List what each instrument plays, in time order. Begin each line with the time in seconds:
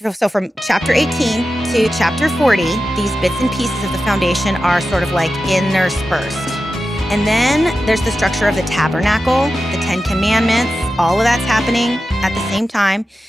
0.58 lead electric guitar D#5
0.81 overdriven electric guitar E2 B2 E3 G#3 B3 E4, fingered electric bass E2, lead electric guitar C#5
1.09 lead electric guitar B4
1.33 fingered electric bass E2
1.60 lead electric guitar D#5
1.84 overdriven electric guitar E2 B2 E3 G#3 B3 E4, fingered electric bass E2, lead electric guitar C#5
2.38 lead electric guitar B4
2.62 fingered electric bass C2, overdriven electric guitar C3 E3 G3 C4 E4, lead electric guitar C5
2.87 fingered electric bass C2, lead electric guitar C5
3.39 fingered electric bass C2
3.65 overdriven electric guitar C3 E3 G3 C4 E4
3.90 fingered electric bass C2
4.67 fingered electric bass C#2, overdriven electric guitar C#3 E3 G#3 C#4 E4, lead electric guitar D#5
4.93 fingered electric bass C#2, kick, closed hi-hat
5.19 lead electric guitar C#5, closed hi-hat
5.34 lead electric guitar B4
5.44 fingered electric bass C#2, snare, closed hi-hat
5.69 overdriven electric guitar C#3 E3 G#3 C#4 E4, lead electric guitar C#5, closed hi-hat
5.96 fingered electric bass C#2, lead electric guitar D#5, kick, closed hi-hat
6.22 closed hi-hat
6.35 lead electric guitar E5
6.47 lead electric guitar E5, snare, closed hi-hat
6.73 fingered electric bass A1, lead electric guitar C#5, closed hi-hat
6.98 fingered electric bass G#1, overdriven electric guitar G#2 D#3 G#3 B3 D#4 G#4, lead electric guitar B4, kick, closed hi-hat
7.25 closed hi-hat
7.50 fingered electric bass G#1, snare, closed hi-hat
7.76 kick, closed hi-hat
8.01 fingered electric bass G#1, overdriven electric guitar G#2 D#3 G#3 B3 D#4 G#4, kick, closed hi-hat
8.27 closed hi-hat
8.52 snare, closed hi-hat
8.78 fingered electric bass D#2, closed hi-hat
9.03 fingered electric bass E2, lead electric guitar B4, kick, crash
9.29 overdriven electric guitar E3 G#3 B3 E4
9.54 overdriven electric guitar E3 G#3 B3 E4, lead electric guitar D#5, snare, open hi-hat
9.93 snare
10.06 fingered electric bass E2, lead electric guitar E5, kick, open hi-hat
10.31 overdriven electric guitar E3 G#3 B3 E4
10.57 overdriven electric guitar E3 G#3 B3 E4, lead electric guitar C5, snare, open hi-hat
10.82 fingered electric bass C2, kick
11.09 lead electric guitar C5, open hi-hat
11.34 overdriven electric guitar E3 G3 C4 E4, lead electric guitar D5
11.59 overdriven electric guitar E3 G3 C4 E4, lead electric guitar C5, snare, open hi-hat
11.85 lead electric guitar B4
12.10 fingered electric bass G2, lead electric guitar C5, kick, open hi-hat
12.36 overdriven electric guitar E3 G3 C4 E4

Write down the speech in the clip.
so from chapter 18 to chapter 40, these bits and pieces of the foundation are sort of like interspersed. And then there's the structure of the tabernacle, the 10 commandments, all of that's happening at the same time.